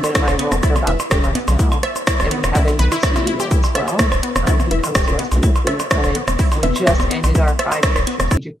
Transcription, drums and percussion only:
0.04 cabasa, percussion blips
0.15 kick, cross-stick, snare, closed hi-hat, cabasa
0.28 cross-stick, snare, cabasa, percussion blips
0.39 closed hi-hat, claves
0.52 cross-stick, closed hi-hat, percussion blips, cabasa
0.63 kick, cross-stick, closed hi-hat, cabasa
0.76 percussion blips, cabasa
0.87 closed hi-hat
1.00 cabasa, percussion blips
1.11 kick, cross-stick, snare, closed hi-hat, cabasa
1.24 cabasa, percussion blips
1.35 closed hi-hat, percussion blips
1.48 snare, cabasa, percussion blips
1.59 kick, closed hi-hat, cabasa
1.72 cabasa, claves, percussion blips
1.83 cross-stick, closed hi-hat
1.96 cabasa, percussion blips
2.07 kick, cross-stick, snare, closed hi-hat, cabasa
2.20 cross-stick, snare, cabasa, percussion blips
2.31 closed hi-hat
2.44 cross-stick, closed hi-hat, percussion blips, cabasa
2.55 kick, open hi-hat, cabasa
2.68 snare, cabasa, percussion blips
2.79 closed hi-hat, percussion blips
2.92 cabasa, percussion blips
3.03 kick, cross-stick, snare, closed hi-hat, cabasa, claves
3.16 snare, percussion blips, cabasa
3.27 closed hi-hat
3.40 cabasa, percussion blips
3.51 kick, closed hi-hat, cabasa
3.64 cabasa, percussion blips
3.75 cross-stick, closed hi-hat
3.88 cabasa, percussion blips
3.99 kick, cross-stick, snare, closed hi-hat, cabasa
4.12 cross-stick, snare, cabasa, claves, percussion blips
4.23 closed hi-hat
4.36 cross-stick, closed hi-hat, percussion blips, cabasa
4.47 kick, cross-stick, closed hi-hat, cabasa
4.60 percussion blips, cabasa
4.71 closed hi-hat
4.84 cabasa, percussion blips
4.95 kick, cross-stick, snare, closed hi-hat, cabasa
5.08 cabasa, percussion blips
5.19 closed hi-hat, percussion blips
5.32 snare, cabasa, percussion blips
5.43 kick, closed hi-hat, cabasa, claves
5.56 cabasa, percussion blips
5.67 cross-stick, closed hi-hat
5.80 cabasa, percussion blips
5.91 kick, cross-stick, snare, closed hi-hat, cabasa
6.04 cross-stick, snare, cabasa, percussion blips
6.15 closed hi-hat
6.28 cross-stick, closed hi-hat, percussion blips, cabasa
6.39 kick, open hi-hat, cabasa
6.52 snare, cabasa, percussion blips
6.63 closed hi-hat, percussion blips
6.76 cabasa, claves, percussion blips
6.87 kick, cross-stick, snare, closed hi-hat, cabasa
7.00 snare, percussion blips, cabasa
7.11 closed hi-hat
7.24 cabasa, percussion blips
7.35 kick, closed hi-hat, cabasa
7.48 cabasa, percussion blips
7.59 cross-stick, closed hi-hat
7.72 cabasa, percussion blips
7.83 kick, cross-stick, snare, closed hi-hat, cabasa
7.96 cross-stick, snare, cabasa, percussion blips
8.07 closed hi-hat, claves
8.20 cross-stick, closed hi-hat, percussion blips, cabasa
8.31 kick, cross-stick, closed hi-hat, cabasa

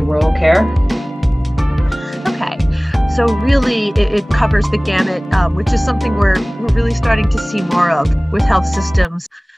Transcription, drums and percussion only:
0.21 kick, closed hi-hat
0.55 closed hi-hat
0.76 kick
0.90 cross-stick, snare, closed hi-hat
1.23 kick, closed hi-hat
1.45 closed hi-hat
1.58 kick, closed hi-hat
1.78 kick
1.92 closed hi-hat
2.13 snare, closed hi-hat
2.26 cross-stick, snare, closed hi-hat
2.60 kick, closed hi-hat
2.94 kick, closed hi-hat
3.28 closed hi-hat
3.49 kick, snare
3.62 cross-stick, snare, closed hi-hat
3.96 kick, closed hi-hat
4.18 closed hi-hat
4.31 kick, closed hi-hat
4.51 kick
4.65 closed hi-hat
4.85 closed hi-hat
4.98 cross-stick, snare, closed hi-hat
5.32 kick, closed hi-hat
5.67 kick, closed hi-hat
6.01 closed hi-hat
6.22 kick
6.35 cross-stick, snare, closed hi-hat
6.69 kick, closed hi-hat
6.90 closed hi-hat
7.03 kick, closed hi-hat
7.24 kick
7.38 closed hi-hat
7.58 snare, closed hi-hat
7.71 cross-stick, snare, closed hi-hat
8.05 kick, closed hi-hat
8.39 kick, closed hi-hat
8.73 closed hi-hat
8.95 kick, snare

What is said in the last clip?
rural care. Okay, so really it, it covers the gamut, um, which is something we're we're really starting to see more of with health systems.